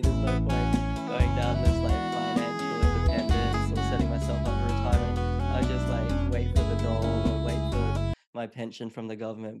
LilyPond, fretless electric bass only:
\new Staff \with { instrumentName = "Fretless electric bass" } { \clef bass \time 7/8 \key fis \minor \tempo 4 = 129 a,,2 r8 fis,,4 | e,,8 r2 e,,8 r8 | fis,,4. cis,4 fis,,4 | e,,4. b,,4 e,,4 |
fis,,4. cis,4 fis,,4 | }